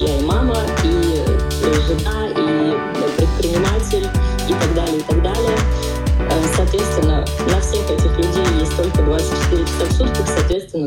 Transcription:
Already playing: fm bass D2, grand piano D3 A3 D4 F#4 A4 D5, analog synth pad F#4 D5 A5 B5
0.07 kick, open hi-hat, tambourine, shaker
0.19 snare, closed hi-hat, tambourine
0.30 fm bass D2, grand piano D3 A3 D4 F#4 A4 D5, kick, closed hi-hat, tambourine, shaker
0.54 snare, open hi-hat, tambourine, shaker
0.67 fm bass D2, grand piano D3 A3 D4 F#4 A4 D5, snare, closed hi-hat, tambourine
0.78 fm bass D2, grand piano D3 A3 D4 F#4 A4 F#5, kick, snare, clap, open hi-hat, tambourine, shaker
0.91 closed hi-hat, tambourine
1.03 snare, open hi-hat, tambourine, shaker
1.16 snare, closed hi-hat, tambourine
1.27 fm bass D2, grand piano D3 A3 D4 F#4 A4 D5, kick, closed hi-hat, tambourine, shaker
1.39 closed hi-hat, tambourine
1.51 open hi-hat, tambourine
1.63 fm bass D2, grand piano D3 A3 D4 F#4 A4 D5, snare, clap, closed hi-hat, tambourine
1.74 kick, snare, clap, closed hi-hat, tambourine, shaker
1.87 snare, closed hi-hat, tambourine
1.99 kick, open hi-hat, tambourine, shaker
2.11 closed hi-hat, tambourine
2.23 swell
2.35 grand piano D3 A3 D4 F#4 A4 D5
2.47 grand piano D3 A3 D4 F#4 A4 D5
2.60 grand piano D3 A3 D4 F#4 A4 E5
2.71 grand piano D3 A3 D4 F#4 A4 D5
2.95 grand piano A3 D4 F#4 A4 D5, snare
3.07 snare
3.19 fm bass G1, grand piano G2 B3 D4 F#4 G4 B4, analog synth pad G3, kick, closed hi-hat, crash, shaker
3.39 analog synth pad F#5, snare, open hi-hat, shaker
3.55 fm bass G1, grand piano G2 B3 D4 F#4 G4 B4, snare, clap, closed hi-hat
3.66 kick, snare, clap, closed hi-hat, shaker
3.79 closed hi-hat
3.91 analog synth pad B5, open hi-hat, shaker
4.04 snare, closed hi-hat
4.15 fm bass G1, grand piano G2 B3 D4 F#4 G4 B4, kick, closed hi-hat, shaker
4.39 snare, open hi-hat, shaker
4.51 fm bass G2, grand piano G2 B3 D4 F#4 G4 B4, snare, closed hi-hat
4.62 fm bass G1, grand piano B2 B3 D4 F#4 G4 E5, kick, snare, clap, open hi-hat, shaker
4.75 closed hi-hat
4.87 analog synth pad A4, snare, open hi-hat, shaker
4.99 snare, closed hi-hat
5.11 fm bass B1, grand piano B2 B3 D4 F#4 A4 B4, kick, closed hi-hat, shaker
5.35 analog synth pad D5, open hi-hat
5.47 fm bass B1, grand piano B2 B3 D4 F#4 A4 B4, snare, closed hi-hat
5.58 kick, snare, clap, closed hi-hat, shaker
5.71 snare, closed hi-hat
5.83 open hi-hat, shaker
5.95 closed hi-hat
6.07 kick, snare, closed hi-hat, shaker
6.19 fm bass B1, grand piano B2 B3 D4 F#4 A4 B4
6.31 snare, open hi-hat, shaker
6.43 fm bass B1, grand piano B2 B3 D4 F#4 A4 B4, snare, clap, closed hi-hat, shaker
6.54 kick, clap, closed hi-hat
6.67 snare, closed hi-hat, shaker
6.79 fm bass D2, grand piano D3 A3 D4 F#4 A4 D5, analog synth pad F#4, snare, open hi-hat, shaker
6.91 closed hi-hat
7.03 fm bass D2, grand piano D3 A3 D4 F#4 A4 D5, kick, closed hi-hat, shaker
7.27 snare, open hi-hat, shaker
7.39 fm bass D2, grand piano D3 A3 D4 F#4 A4 D5, snare, clap, closed hi-hat
7.44 analog synth pad A5
7.50 kick, snare, clap, closed hi-hat, shaker
7.63 closed hi-hat
7.75 open hi-hat, shaker
7.87 snare, closed hi-hat
7.99 fm bass D2, grand piano D3 A3 D4 F#4 A4 D5, kick, closed hi-hat, shaker
8.23 snare, open hi-hat, shaker
8.35 fm bass D2, grand piano D3 A3 D4 F#4 A4 D5, snare, closed hi-hat
8.46 fm bass D2, grand piano D3 A3 D4 F#4 A4 F#5, kick, snare, clap, open hi-hat, shaker
8.59 closed hi-hat
8.71 snare, open hi-hat, shaker
8.83 snare, closed hi-hat
8.95 fm bass D2, grand piano D3 A3 D4 F#4 A4 D5, kick, closed hi-hat, shaker
9.19 open hi-hat
9.31 fm bass D2, grand piano D3 A3 D4 F#4 A4 D5, snare, closed hi-hat
9.42 kick, snare, clap, closed hi-hat, shaker
9.55 snare, closed hi-hat
9.67 snare, open hi-hat, shaker
9.73 snare, shaker
9.79 snare, closed hi-hat, shaker
9.85 snare, shaker
9.91 kick, closed hi-hat, shaker
10.03 fm bass D2, grand piano D3 A3 D4 F#4 A4 D5
10.15 open hi-hat, shaker
10.27 fm bass D2, grand piano D3 A3 D4 F#4 A4 D5, clap, closed hi-hat
10.38 kick, snare, clap, closed hi-hat, shaker

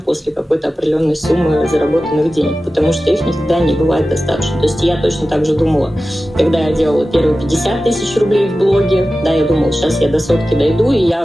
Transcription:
1.23 picked electric bass D2, nylon-string guitar D3, synth keys F3 D4 C5 E5, clean electric guitar F4
1.64 nylon-string guitar F3, clean electric guitar G4
2.03 nylon-string guitar A#3, clean electric guitar A4
2.22 nylon-string guitar C4
2.42 picked electric bass F2, clean electric guitar D5
2.80 picked electric bass E2, nylon-string guitar C4, clean electric guitar D5
3.20 picked electric bass D2, synth keys F3 D4 E4 C5, nylon-string guitar F3, clean electric guitar C5
3.60 picked electric bass C2, nylon-string guitar C4, clean electric guitar A4
3.99 picked electric bass F#1, nylon-string guitar F3, clean electric guitar G4
4.38 picked electric bass G1, nylon-string guitar G2, synth keys A3 E4 F4 B4
4.78 picked electric bass G1, nylon-string guitar F3
5.19 nylon-string guitar B3
5.57 picked electric bass A1, nylon-string guitar F3
5.96 picked electric bass G2, nylon-string guitar B3
6.35 picked electric bass F2, nylon-string guitar F3, synth keys A3 E4 F4 B4
6.75 nylon-string guitar B3
7.13 picked electric bass C2, nylon-string guitar C3, synth keys A#3 D4 F4 C5
7.54 nylon-string guitar C3, clean electric guitar F4
7.93 nylon-string guitar F3, clean electric guitar G4
8.32 nylon-string guitar A#3, clean electric guitar A4
8.72 picked electric bass A#1, nylon-string guitar F3, clean electric guitar D5
9.11 picked electric bass D2, nylon-string guitar A#3, clean electric guitar D5
9.49 picked electric bass C2, nylon-string guitar F3, synth keys A#3 D4 F4 C5, clean electric guitar A#4
9.89 picked electric bass A#1, nylon-string guitar A#3, clean electric guitar D5
10.29 picked electric bass A1, nylon-string guitar A2, synth keys A3 E4 G4 C5, clean electric guitar E5
10.68 picked electric bass A1, nylon-string guitar A2
11.07 picked electric bass A1, nylon-string guitar G3

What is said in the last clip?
после какой-то определенной суммы заработанных денег, потому что их никогда не бывает достаточно. То есть я точно так же думала, когда я делала первые 50 тысяч рублей в блоге, да, я думала, сейчас я до сотки дойду, и я